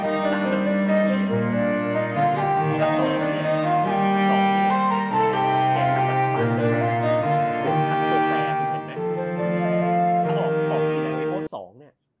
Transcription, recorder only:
0.02 0.24 D#5 loud
0.24 0.47 D5 medium
0.45 0.68 C5 loud
0.67 0.87 D5 medium
0.88 1.09 D#5 loud
1.09 1.15 C5 medium
1.30 1.51 A#4 loud
1.53 1.94 D5 medium
1.94 2.00 D#5 medium
2.16 2.36 F5 loud
2.37 2.60 G5 loud
2.37 2.41 G#5 loud
2.80 3.00 D#5 loud
3.00 3.23 C5 loud
3.21 3.42 D5 loud
3.43 3.64 D#5 loud
3.64 3.85 F5 loud
3.86 3.92 G#5 loud
3.91 4.72 G5 loud
4.70 4.92 C6 loud
4.90 5.12 A#5 loud
5.12 5.33 A5 loud
5.34 5.78 G5 loud
5.76 5.97 F5 loud
5.97 6.38 G5 loud
6.38 6.59 A#4 loud
6.60 6.83 D5 medium
6.81 7.02 F5 loud
7.02 7.23 D#5 loud
7.24 7.66 F5 loud
7.66 8.73 G5 loud
8.96 9.16 A4 medium
9.17 9.38 C5 medium
9.39 9.60 D5 medium
9.60 9.66 F5 medium
9.65 9.83 D#5 medium
9.82 10.24 F5 medium
10.24 11.28 A#4 medium

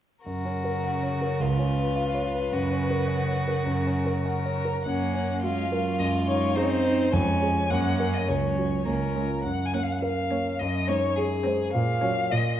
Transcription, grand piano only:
0.26 1.37 F#2 soft
0.45 0.76 C#4 soft
0.64 0.95 A#4 soft
0.84 1.14 F#5 soft
1.03 1.33 C#5 soft
1.22 1.40 A#4 soft
1.40 2.49 C#2 soft
1.59 1.89 C#4 soft
1.78 2.08 B4 soft
1.96 2.26 F5 soft
2.14 2.45 C#5 soft
2.34 2.53 B4 soft
2.52 3.63 F#2 soft
2.71 3.01 C#4 soft
2.90 3.20 A#4 soft
3.08 3.39 F#5 soft
3.28 3.59 C#5 soft
3.48 3.78 A#4 soft
3.66 4.82 F#2 soft
3.86 4.17 C#4 soft
4.06 4.37 A#4 soft
4.26 4.58 F#5 soft
4.46 4.78 C#5 soft
4.65 4.85 A#4 soft
4.86 5.97 F#2 soft
5.14 5.60 C#4 soft
5.43 5.89 F#4 soft
5.72 6.00 A#4 soft
6.00 7.09 F#2 medium
6.29 6.74 D#4 soft
6.57 7.02 G#4 soft
6.85 7.13 D#4 soft
7.13 7.68 F2 medium
7.42 7.68 G#4 soft
7.42 7.68 C#5 soft
7.71 8.26 F#2 medium
8.00 8.25 A#4 soft
8.00 8.25 C#5 soft
8.28 8.85 C#2 soft
8.57 8.84 F#4 soft
8.57 8.84 C#5 soft
8.87 9.44 C#2 soft
9.16 9.42 F4 soft
9.16 9.42 C#5 soft
9.45 10.57 F#2 soft
9.75 10.20 C#4 soft
10.02 10.48 A#4 soft
10.31 10.60 C#5 soft
10.61 11.71 F#2 soft
10.90 11.34 D#4 soft
11.18 11.63 G#4 soft
11.46 11.74 C5 soft
11.75 12.30 A#2 medium
12.03 12.29 F#4 soft
12.03 12.29 C#5 soft
12.32 12.59 A#2 medium

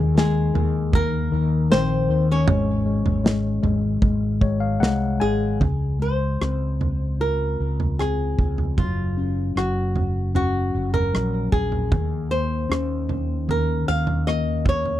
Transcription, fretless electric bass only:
0.00 0.50 D#2 medium
0.55 1.28 D#2 loud
1.32 1.68 D#2 loud
1.71 2.06 A#1 medium
2.09 2.44 D#2 medium
2.47 3.01 G#1 loud
3.06 3.59 G#1 medium
3.63 3.99 G#1 medium
4.02 4.77 G#1 loud
4.80 5.18 C2 medium
5.21 5.58 G#1 medium
5.61 6.37 C#2 medium
6.41 7.56 C#2 medium
7.60 8.35 C#2 medium
8.39 8.79 C#2 medium
8.77 9.52 F#1 medium
9.55 10.70 F#1 medium
10.74 11.11 F#1 medium
11.14 11.50 A#1 medium
11.52 11.89 A#1 medium
11.92 12.66 D#2 medium
12.70 13.84 D#2 medium
13.88 14.99 D#2 medium

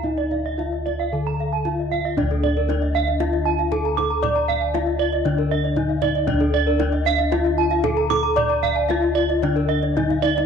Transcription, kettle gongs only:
0.00 1.11 D2 loud
0.00 0.57 D#4 medium
0.58 0.66 D#4 soft
1.13 2.65 D3 medium
1.66 1.74 D#4 soft
2.17 3.68 D4 medium
2.22 5.24 D2 loud
2.69 2.77 D#4 soft
3.72 3.80 D#4 soft
4.23 5.73 D5 medium
4.74 4.82 D#4 medium
5.26 6.76 D3 medium
5.77 5.85 D#4 medium
6.28 7.80 D4 medium
6.33 9.41 D2 loud
7.84 7.92 D#4 medium
8.36 9.92 D5 medium
8.89 8.97 D#4 soft
9.43 10.46 D3 medium
9.96 10.04 D#4 soft

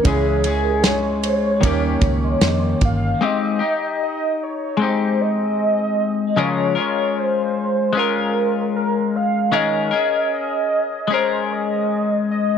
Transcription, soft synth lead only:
0.07 0.85 G#4 loud
0.86 2.79 C#5 loud
2.85 3.26 F5 loud
3.24 4.02 D#5 loud
4.03 4.44 D#5 loud
4.43 4.83 C#5 medium
4.82 5.23 C5 loud
5.21 6.38 D#5 loud
6.39 6.75 C#5 medium
6.79 7.20 C#5 loud
7.19 7.99 C5 loud
7.97 8.75 A#4 loud
8.76 9.17 A#4 loud
9.16 9.56 F5 loud
9.54 10.33 D#5 loud
10.34 11.14 D#5 loud
11.12 11.54 C5 loud
11.52 12.30 D#5 loud
12.31 12.58 D#5 loud

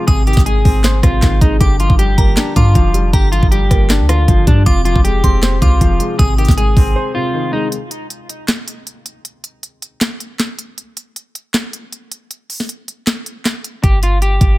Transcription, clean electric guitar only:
0.07 0.22 G#4 medium
0.27 0.42 G4 medium
0.46 1.00 G#4 medium
1.03 1.39 F4 medium
1.41 1.56 D#4 medium
1.60 1.75 G4 medium
1.80 1.94 F4 medium
1.99 2.53 G4 medium
2.56 3.10 F4 medium
3.14 3.28 G4 medium
3.32 3.47 F4 medium
3.51 4.05 G4 medium
4.09 4.45 F4 medium
4.48 4.62 D4 medium
4.66 4.81 F4 medium
4.85 5.00 F4 medium
5.04 5.58 G4 medium
5.62 6.16 F4 medium
6.19 6.33 G#4 medium
6.38 6.53 G4 medium
6.57 7.11 G#4 medium
7.15 7.51 F4 medium
7.53 7.67 D#4 medium
13.84 13.98 G4 medium
14.03 14.18 F4 medium
14.22 14.58 G4 medium

